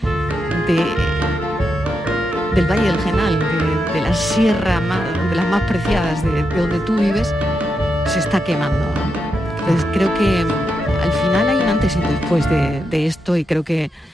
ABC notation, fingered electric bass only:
X:1
M:7/8
L:1/8
Q:1/4=136
K:none
V:1 name="Fingered electric bass" clef=bass
D,,2 A,,, z D,,3 | D,,2 A,,, z D,,3 | A,,,2 E,, z A,,,3 | _B,,,2 F,, z B,,,3 |
D,,2 A,,, z D,,3 | D,,2 A,,, z D,,3 | A,,,2 E,, z A,,,3 | D,,2 A,,, z D,,3 |
D,, z6 |]